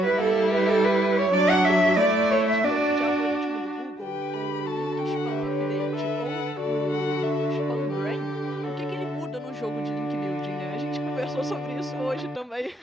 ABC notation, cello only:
X:1
M:2/4
L:1/16
Q:1/4=90
K:D
V:1 name="Cello"
B A2 B A B2 c | d f e2 d2 c e | d4 z4 | D,8- |
D,8 | D,8- | D,6 z2 | D,8- |
D,8 |]